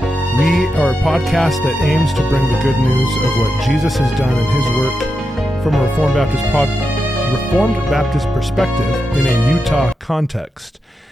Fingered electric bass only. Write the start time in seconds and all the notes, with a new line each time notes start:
0.02 F#1
0.55 F#1
0.73 F#1
1.81 F#1
2.16 A#1
2.52 G#1
2.88 G#1
3.42 G#1
3.95 G#1
5.38 F#1
5.73 G#1
6.27 G#1
6.45 G#1
7.51 G#1
7.87 C2
8.22 G#1
8.58 A#1
9.12 A#1
9.66 A#1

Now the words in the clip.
We are a podcast that aims to bring the good news of what Jesus has done in his work from a Reformed Baptist pod, Reformed Baptist perspective in a Utah context.